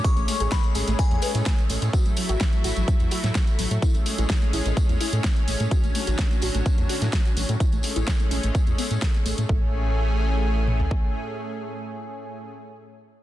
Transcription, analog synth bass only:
\new Staff \with { instrumentName = "Analog synth bass" } { \clef bass \time 4/4 \key a \major \tempo 4 = 127 r16 a,,16 r16 a,,16 r8 a,,16 a,,16 r16 e,16 r16 a,16 r8 a,,16 a,16 | r16 a,,16 r16 a,,16 r8 a,,16 a,,16 r16 e,16 r16 a,16 r8 a,,16 a,16 | r16 a,,16 r16 a,,16 r8 a,,16 a,,16 r16 e,16 r16 a,16 r8 a,,16 a,16 | r16 a,,16 r16 a,,16 r8 a,,16 a,,16 r16 e,16 r16 a,16 r8 a,,16 a,16 |
r16 a,,16 r16 a,,16 r8 a,,16 a,,16 r16 e,16 r16 a,16 r8 a,,16 a,16 | a,,2. r4 | r1 | }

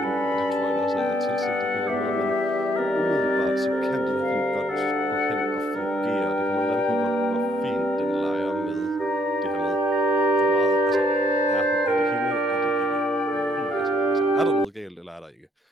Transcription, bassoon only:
\new Staff \with { instrumentName = "Bassoon" } { \clef bass \time 3/4 \key e \dorian \tempo 4 = 63 g,2 e,4 | \key g \minor ees,8 r8 d,4 d,4 | g,2~ g,8 r8 | g,2. |
bes,2. | }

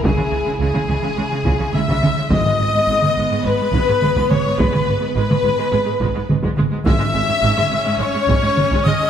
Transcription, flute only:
\new Staff \with { instrumentName = "Flute" } { \time 4/4 \key cis \minor \tempo 4 = 106 gis''4 gis''2 e'''4 | dis'''2 b''4. cis'''8 | b''8 r8 b''2 r4 | e'''2 cis'''4. dis'''8 | }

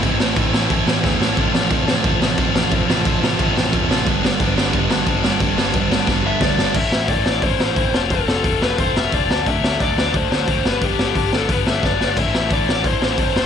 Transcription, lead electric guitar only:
\new Staff \with { instrumentName = "Lead electric guitar" } { \time 4/4 \key a \minor \tempo 4 = 178 r1 | r1 | r1 | r1 |
r2 r8 e''8 d''4 | e''4 d''4 c''4. c''8 | a'4. b'8 c''8 e''8 d''4 | e''4 d''4 c''4. b'8 |
g'4. a'8 b'8 e''8 d''4 | e''4 d''4 c''4. c''8 | }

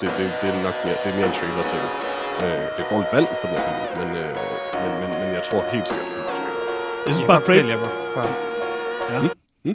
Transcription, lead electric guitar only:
\new Staff \with { instrumentName = "Lead electric guitar" } { \time 12/8 \key ees \minor \tempo 4. = 51 <ces'' ees''>8 <ces'' ees''>8 <ces'' ees''>8 <aes' des''>8 <aes' des''>8 <aes' des''>8 ees''2 r8 des''8 | ees''4. des''8 bes'4 bes'2. | }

